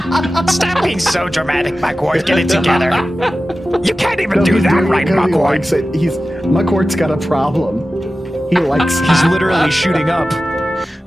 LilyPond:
<<
  \new Staff \with { instrumentName = "Oboe" } { \time 6/8 \key f \major \tempo 4. = 55 r2. | r2. | r2. | r2. |
c''4 b'8 a'4. | }
  \new Staff \with { instrumentName = "Grand piano" } { \time 6/8 \key f \major f,8 f8 a'8 c''8 f'8 c''8 | f,8 f8 a'8 c''8 f'8 c''8 | f,8 g8 a'8 c''8 g'8 c''8 | f,8 g8 a'8 c''8 g'8 c''8 |
f,8 e8 a'8 c''8 e'8 c''8 | }
>>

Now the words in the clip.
Stop being so dramatic, Muckwort. Get it together. You can't even No, do that doing it right, 'cause he Muckwort. likes it. He's Muckwart's got a problem. He likes. He's literally shooting up.